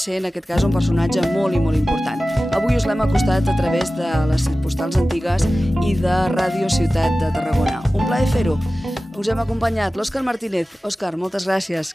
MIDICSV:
0, 0, Header, 1, 8, 480
1, 0, Start_track
1, 0, Tempo, 645161
1, 428, Time_signature, 4, 2, 24, 8
1, 8671, End_track
2, 0, Start_track
2, 0, Title_t, "Grand piano"
2, 0, Program_c, 0, 0
2, 915, Note_on_c, 0, 76, 72
2, 1395, Note_on_c, 0, 80, 89
2, 1406, Note_off_c, 0, 76, 0
2, 1637, Note_on_c, 0, 76, 82
2, 1638, Note_off_c, 0, 80, 0
2, 1862, Note_off_c, 0, 76, 0
2, 1873, Note_on_c, 0, 76, 83
2, 2342, Note_on_c, 0, 78, 90
2, 2365, Note_off_c, 0, 76, 0
2, 2397, Note_off_c, 0, 78, 0
2, 2582, Note_on_c, 0, 80, 78
2, 2721, Note_on_c, 0, 76, 74
2, 2729, Note_off_c, 0, 80, 0
2, 3174, Note_off_c, 0, 76, 0
2, 4749, Note_on_c, 0, 77, 85
2, 5232, Note_on_c, 0, 81, 93
2, 5243, Note_off_c, 0, 77, 0
2, 5466, Note_on_c, 0, 77, 80
2, 5477, Note_off_c, 0, 81, 0
2, 5700, Note_on_c, 0, 79, 97
2, 5714, Note_off_c, 0, 77, 0
2, 5755, Note_off_c, 0, 79, 0
2, 5945, Note_on_c, 0, 81, 84
2, 7837, Note_off_c, 0, 81, 0
2, 8671, End_track
3, 0, Start_track
3, 0, Title_t, "Clean electric guitar"
3, 0, Program_c, 1, 27
3, 438, Note_on_c, 1, 57, 68
3, 530, Note_off_c, 1, 57, 0
3, 814, Note_on_c, 1, 59, 70
3, 880, Note_off_c, 1, 59, 0
3, 1153, Note_on_c, 1, 61, 69
3, 1247, Note_off_c, 1, 61, 0
3, 1401, Note_on_c, 1, 59, 79
3, 1492, Note_off_c, 1, 59, 0
3, 1777, Note_on_c, 1, 59, 68
3, 1842, Note_off_c, 1, 59, 0
3, 2120, Note_on_c, 1, 61, 75
3, 2211, Note_off_c, 1, 61, 0
3, 2257, Note_on_c, 1, 61, 77
3, 2322, Note_off_c, 1, 61, 0
3, 2359, Note_on_c, 1, 57, 79
3, 2450, Note_off_c, 1, 57, 0
3, 2735, Note_on_c, 1, 59, 72
3, 2801, Note_off_c, 1, 59, 0
3, 3081, Note_on_c, 1, 61, 68
3, 3172, Note_off_c, 1, 61, 0
3, 3563, Note_on_c, 1, 61, 68
3, 3653, Note_off_c, 1, 61, 0
3, 3707, Note_on_c, 1, 59, 71
3, 3769, Note_off_c, 1, 59, 0
3, 4046, Note_on_c, 1, 57, 72
3, 4135, Note_off_c, 1, 57, 0
3, 4289, Note_on_c, 1, 65, 70
3, 4377, Note_off_c, 1, 65, 0
3, 4664, Note_on_c, 1, 59, 72
3, 4727, Note_off_c, 1, 59, 0
3, 5004, Note_on_c, 1, 60, 67
3, 5094, Note_off_c, 1, 60, 0
3, 5243, Note_on_c, 1, 59, 78
3, 5333, Note_off_c, 1, 59, 0
3, 5621, Note_on_c, 1, 59, 71
3, 5685, Note_off_c, 1, 59, 0
3, 5964, Note_on_c, 1, 60, 75
3, 6054, Note_off_c, 1, 60, 0
3, 6103, Note_on_c, 1, 60, 81
3, 6166, Note_off_c, 1, 60, 0
3, 6207, Note_on_c, 1, 57, 78
3, 6296, Note_off_c, 1, 57, 0
3, 6580, Note_on_c, 1, 59, 69
3, 6644, Note_off_c, 1, 59, 0
3, 6919, Note_on_c, 1, 60, 62
3, 7010, Note_off_c, 1, 60, 0
3, 7400, Note_on_c, 1, 60, 59
3, 7491, Note_off_c, 1, 60, 0
3, 7542, Note_on_c, 1, 59, 72
3, 7605, Note_off_c, 1, 59, 0
3, 7878, Note_on_c, 1, 57, 70
3, 7970, Note_off_c, 1, 57, 0
3, 8671, End_track
4, 0, Start_track
4, 0, Title_t, "Tine electric piano"
4, 0, Program_c, 2, 4
4, 396, Note_on_c, 2, 52, 65
4, 416, Note_on_c, 2, 56, 57
4, 439, Note_on_c, 2, 59, 65
4, 459, Note_on_c, 2, 61, 78
4, 560, Control_c, 2, 64, 127
4, 2302, Note_off_c, 2, 52, 0
4, 2312, Note_off_c, 2, 56, 0
4, 2320, Note_on_c, 2, 52, 60
4, 2324, Note_off_c, 2, 59, 0
4, 2334, Note_off_c, 2, 61, 0
4, 2342, Note_on_c, 2, 56, 55
4, 2361, Note_on_c, 2, 59, 52
4, 2381, Note_on_c, 2, 61, 65
4, 3984, Note_off_c, 2, 52, 0
4, 3995, Note_off_c, 2, 56, 0
4, 4005, Note_off_c, 2, 59, 0
4, 4012, Note_on_c, 2, 52, 72
4, 4014, Note_off_c, 2, 61, 0
4, 4031, Note_on_c, 2, 55, 71
4, 4036, Control_c, 2, 64, 0
4, 4051, Note_on_c, 2, 57, 67
4, 4074, Note_on_c, 2, 60, 76
4, 4158, Control_c, 2, 64, 127
4, 5910, Note_off_c, 2, 52, 0
4, 5920, Note_off_c, 2, 55, 0
4, 5923, Note_on_c, 2, 52, 59
4, 5930, Note_off_c, 2, 57, 0
4, 5941, Note_off_c, 2, 60, 0
4, 5943, Note_on_c, 2, 55, 54
4, 5963, Note_on_c, 2, 57, 58
4, 5984, Note_on_c, 2, 60, 67
4, 7826, Note_off_c, 2, 52, 0
4, 7836, Note_off_c, 2, 55, 0
4, 7846, Note_off_c, 2, 57, 0
4, 7856, Note_off_c, 2, 60, 0
4, 8118, Control_c, 2, 64, 0
4, 8671, End_track
5, 0, Start_track
5, 0, Title_t, "Fingered electric bass"
5, 0, Program_c, 3, 33
5, 432, Note_on_c, 3, 33, 83
5, 780, Note_off_c, 3, 33, 0
5, 1152, Note_on_c, 3, 32, 76
5, 1370, Note_off_c, 3, 32, 0
5, 2004, Note_on_c, 3, 32, 74
5, 2098, Note_off_c, 3, 32, 0
5, 2254, Note_on_c, 3, 32, 80
5, 2343, Note_off_c, 3, 32, 0
5, 2355, Note_on_c, 3, 33, 89
5, 2701, Note_off_c, 3, 33, 0
5, 3078, Note_on_c, 3, 35, 71
5, 3318, Note_off_c, 3, 35, 0
5, 3318, Note_on_c, 3, 37, 94
5, 3534, Note_off_c, 3, 37, 0
5, 3688, Note_on_c, 3, 28, 82
5, 3780, Note_off_c, 3, 28, 0
5, 3939, Note_on_c, 3, 30, 74
5, 4035, Note_off_c, 3, 30, 0
5, 4035, Note_on_c, 3, 29, 85
5, 4621, Note_off_c, 3, 29, 0
5, 4997, Note_on_c, 3, 31, 79
5, 5239, Note_off_c, 3, 31, 0
5, 5239, Note_on_c, 3, 29, 92
5, 5454, Note_off_c, 3, 29, 0
5, 5603, Note_on_c, 3, 29, 82
5, 5697, Note_off_c, 3, 29, 0
5, 5844, Note_on_c, 3, 31, 72
5, 5938, Note_off_c, 3, 31, 0
5, 6096, Note_on_c, 3, 31, 78
5, 6195, Note_off_c, 3, 31, 0
5, 6195, Note_on_c, 3, 29, 96
5, 6542, Note_off_c, 3, 29, 0
5, 6921, Note_on_c, 3, 31, 78
5, 7135, Note_off_c, 3, 31, 0
5, 7157, Note_on_c, 3, 29, 87
5, 7373, Note_off_c, 3, 29, 0
5, 7535, Note_on_c, 3, 31, 79
5, 7624, Note_off_c, 3, 31, 0
5, 7776, Note_on_c, 3, 29, 76
5, 7864, Note_off_c, 3, 29, 0
5, 7876, Note_on_c, 3, 31, 81
5, 8093, Note_off_c, 3, 31, 0
5, 8671, End_track
6, 0, Start_track
6, 0, Title_t, "Cajon"
6, 429, Note_on_c, 9, 36, 106
6, 504, Note_off_c, 9, 36, 0
6, 676, Note_on_c, 9, 38, 34
6, 750, Note_off_c, 9, 38, 0
6, 916, Note_on_c, 9, 38, 98
6, 990, Note_off_c, 9, 38, 0
6, 1148, Note_on_c, 9, 38, 34
6, 1222, Note_off_c, 9, 38, 0
6, 1298, Note_on_c, 9, 36, 73
6, 1299, Note_on_c, 9, 38, 30
6, 1372, Note_off_c, 9, 36, 0
6, 1373, Note_off_c, 9, 38, 0
6, 1395, Note_on_c, 9, 38, 33
6, 1469, Note_off_c, 9, 38, 0
6, 1632, Note_on_c, 9, 38, 31
6, 1707, Note_off_c, 9, 38, 0
6, 1761, Note_on_c, 9, 36, 89
6, 1835, Note_off_c, 9, 36, 0
6, 1881, Note_on_c, 9, 38, 97
6, 1956, Note_off_c, 9, 38, 0
6, 2000, Note_on_c, 9, 36, 90
6, 2074, Note_off_c, 9, 36, 0
6, 2124, Note_on_c, 9, 38, 36
6, 2199, Note_off_c, 9, 38, 0
6, 2352, Note_on_c, 9, 36, 98
6, 2426, Note_off_c, 9, 36, 0
6, 2595, Note_on_c, 9, 38, 35
6, 2669, Note_off_c, 9, 38, 0
6, 2835, Note_on_c, 9, 38, 114
6, 2909, Note_off_c, 9, 38, 0
6, 3066, Note_on_c, 9, 38, 35
6, 3140, Note_off_c, 9, 38, 0
6, 3218, Note_on_c, 9, 36, 82
6, 3218, Note_on_c, 9, 38, 32
6, 3292, Note_off_c, 9, 38, 0
6, 3293, Note_off_c, 9, 36, 0
6, 3311, Note_on_c, 9, 38, 36
6, 3385, Note_off_c, 9, 38, 0
6, 3550, Note_on_c, 9, 38, 32
6, 3625, Note_off_c, 9, 38, 0
6, 3682, Note_on_c, 9, 36, 91
6, 3756, Note_off_c, 9, 36, 0
6, 3800, Note_on_c, 9, 38, 92
6, 3875, Note_off_c, 9, 38, 0
6, 4030, Note_on_c, 9, 36, 92
6, 4104, Note_off_c, 9, 36, 0
6, 4267, Note_on_c, 9, 38, 45
6, 4341, Note_off_c, 9, 38, 0
6, 4514, Note_on_c, 9, 38, 34
6, 4588, Note_off_c, 9, 38, 0
6, 4754, Note_on_c, 9, 38, 107
6, 4829, Note_off_c, 9, 38, 0
6, 4986, Note_on_c, 9, 38, 35
6, 5060, Note_off_c, 9, 38, 0
6, 5135, Note_on_c, 9, 38, 29
6, 5138, Note_on_c, 9, 36, 75
6, 5209, Note_off_c, 9, 38, 0
6, 5213, Note_off_c, 9, 36, 0
6, 5471, Note_on_c, 9, 38, 29
6, 5546, Note_off_c, 9, 38, 0
6, 5601, Note_on_c, 9, 36, 87
6, 5675, Note_off_c, 9, 36, 0
6, 5716, Note_on_c, 9, 38, 96
6, 5791, Note_off_c, 9, 38, 0
6, 5840, Note_on_c, 9, 36, 95
6, 5915, Note_off_c, 9, 36, 0
6, 6191, Note_on_c, 9, 36, 100
6, 6266, Note_off_c, 9, 36, 0
6, 6342, Note_on_c, 9, 38, 30
6, 6416, Note_off_c, 9, 38, 0
6, 6436, Note_on_c, 9, 38, 33
6, 6510, Note_off_c, 9, 38, 0
6, 6575, Note_on_c, 9, 38, 29
6, 6650, Note_off_c, 9, 38, 0
6, 6671, Note_on_c, 9, 38, 106
6, 6745, Note_off_c, 9, 38, 0
6, 6904, Note_on_c, 9, 38, 33
6, 6978, Note_off_c, 9, 38, 0
6, 7052, Note_on_c, 9, 38, 33
6, 7056, Note_on_c, 9, 36, 76
6, 7126, Note_off_c, 9, 38, 0
6, 7131, Note_off_c, 9, 36, 0
6, 7146, Note_on_c, 9, 38, 33
6, 7220, Note_off_c, 9, 38, 0
6, 7385, Note_on_c, 9, 38, 31
6, 7459, Note_off_c, 9, 38, 0
6, 7623, Note_on_c, 9, 38, 41
6, 7697, Note_off_c, 9, 38, 0
6, 7876, Note_on_c, 9, 38, 87
6, 7950, Note_off_c, 9, 38, 0
6, 8013, Note_on_c, 9, 38, 90
6, 8087, Note_off_c, 9, 38, 0
6, 8671, End_track
7, 0, Start_track
7, 0, Title_t, "Muted clean electric guitar strokes"
7, 682, Note_on_c, 9, 29, 36
7, 756, Note_off_c, 9, 29, 0
7, 1638, Note_on_c, 9, 29, 36
7, 1712, Note_off_c, 9, 29, 0
7, 1877, Note_on_c, 9, 29, 38
7, 1952, Note_off_c, 9, 29, 0
7, 2601, Note_on_c, 9, 29, 38
7, 2675, Note_off_c, 9, 29, 0
7, 3322, Note_on_c, 9, 29, 43
7, 3396, Note_off_c, 9, 29, 0
7, 4529, Note_on_c, 9, 29, 37
7, 4603, Note_off_c, 9, 29, 0
7, 5484, Note_on_c, 9, 29, 34
7, 5559, Note_off_c, 9, 29, 0
7, 5731, Note_on_c, 9, 29, 42
7, 5805, Note_off_c, 9, 29, 0
7, 6443, Note_on_c, 9, 29, 38
7, 6518, Note_off_c, 9, 29, 0
7, 7160, Note_on_c, 9, 29, 44
7, 7234, Note_off_c, 9, 29, 0
7, 8671, End_track
8, 0, Start_track
8, 0, Title_t, "Muted fingered electric bass strokes"
8, 1875, Note_on_c, 9, 29, 40
8, 1950, Note_off_c, 9, 29, 0
8, 2739, Note_on_c, 9, 29, 41
8, 2813, Note_off_c, 9, 29, 0
8, 4660, Note_on_c, 9, 29, 40
8, 4735, Note_off_c, 9, 29, 0
8, 6580, Note_on_c, 9, 29, 41
8, 6655, Note_off_c, 9, 29, 0
8, 8671, End_track
0, 0, End_of_file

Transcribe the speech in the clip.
ser en aquest cas un personatge molt i molt important. Avui us l'hem acostat a través de les postals antigues i de Ràdio Ciutat de Tarragona. Un plaer fer-ho. Us hem acompanyat l'Òscar Martínez. Òscar, moltes gràcies,